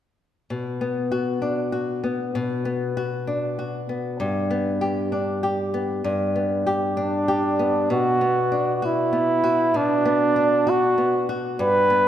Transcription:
0.50 2.34 B2 soft
0.81 2.03 B3 soft
1.12 1.71 F#4 soft
1.42 3.27 D4 soft
1.72 2.96 F#4 soft
2.04 2.65 B3 soft
2.35 4.20 B2 medium
2.65 3.89 B3 soft
2.97 3.57 F#4 soft
3.27 5.12 D4 soft
3.59 4.26 F#4 soft
3.89 4.50 B3 soft
4.20 6.03 G2 medium
4.50 5.73 B3 soft
4.81 5.42 G4 soft
5.12 6.96 D4 soft
5.43 6.65 G4 soft
5.74 6.35 B3 soft
6.04 7.89 G2 medium
6.36 7.59 B3 soft
6.67 7.27 G4 soft
6.97 8.51 D4 soft
6.97 7.87 D4 medium
7.28 7.96 G4 soft
7.59 8.21 B3 soft
7.90 9.73 B2 medium
7.90 8.75 F#4 medium
8.21 9.12 B3 soft
8.52 10.36 D4 soft
8.75 8.87 F#4 soft
8.82 9.78 E4 medium
8.82 9.42 F#4 soft
9.13 10.05 B3 soft
9.44 10.66 F#4 soft
9.74 11.59 B2 medium
9.74 10.71 D4 medium
10.05 10.97 B3 soft
10.36 12.07 D4 soft
10.67 11.28 F#4 soft
10.67 11.34 F#4 medium
10.98 11.90 B3 soft
11.29 11.66 F#4 soft
11.59 12.07 G2 medium
11.59 12.07 B4 loud
11.90 12.07 B3 soft

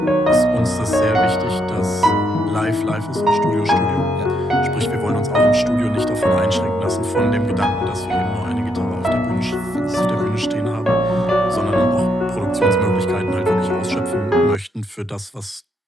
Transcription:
0.00 0.26 D#2 soft
0.00 0.02 D#3 soft
0.00 0.29 D#3 soft
0.00 0.19 F#3 soft
0.00 0.32 F#4 soft
0.00 0.32 A#4 medium
0.00 0.32 B4 medium
0.07 0.29 C#5 medium
0.26 2.02 B1 soft
0.26 0.94 D#5 medium
0.57 1.05 F#2 soft
0.88 1.35 D#4 soft
0.93 1.16 C#5 medium
1.15 1.65 F#2 soft
1.15 2.05 F#5 medium
1.46 1.94 F#3 soft
1.77 2.06 F#2 soft
2.03 3.65 G#2 soft
2.03 3.28 B5 medium
2.35 2.78 E3 soft
2.61 3.05 E4 soft
2.89 3.32 E3 soft
3.15 3.59 G#3 soft
3.27 3.69 A#5 medium
3.44 3.70 E3 soft
3.69 5.34 F#2 soft
3.69 4.52 G#5 medium
3.97 4.42 C#3 soft
4.25 4.70 F#4 soft
4.50 4.98 C#3 soft
4.50 4.94 F#5 medium
4.80 5.26 A#3 soft
5.09 5.38 C#3 soft
5.35 6.23 B1 soft
5.35 6.24 D#5 medium
5.66 6.13 B3 soft
5.96 6.23 D#4 soft
5.96 6.23 F#4 soft
6.23 7.14 F#2 soft
6.23 7.15 C#5 medium
6.55 7.04 A#3 soft
6.85 7.14 E4 soft
6.85 7.14 F#4 soft
7.15 9.02 B1 soft
7.15 8.58 B4 medium
7.49 8.00 F#2 soft
7.62 8.11 G#5 medium
7.81 8.31 F#4 soft
8.10 8.63 F#2 soft
8.10 9.05 F#5 medium
8.44 8.94 B3 soft
8.76 9.06 F#2 soft
9.05 10.83 B1 soft
9.05 9.96 E5 medium
9.29 9.65 F#3 soft
9.52 9.88 F#4 soft
9.75 10.10 D4 soft
9.94 10.33 F#3 soft
9.94 10.85 D5 medium
10.20 10.56 F#4 soft
10.43 10.78 D4 soft
10.65 10.87 F#4 soft
10.86 11.74 A#1 soft
10.86 11.31 C#5 medium
11.09 11.45 F#3 soft
11.29 11.67 F#4 soft
11.29 11.74 D5 medium
11.53 11.76 E4 soft
11.73 12.62 B1 soft
11.73 12.63 C#5 medium
11.98 12.34 F#3 soft
12.20 12.56 F#4 soft
12.43 12.65 D4 soft
12.62 14.30 F#2 soft
12.62 13.47 B4 medium
12.86 13.20 F#3 soft
13.08 13.41 F#4 soft
13.28 13.61 C#4 soft
13.46 13.82 F#3 soft
13.46 14.33 A4 medium
13.70 14.04 F#4 soft
13.91 14.26 C#4 soft
14.13 14.34 F#4 soft
14.32 14.55 F2 soft
14.32 14.55 G#4 medium

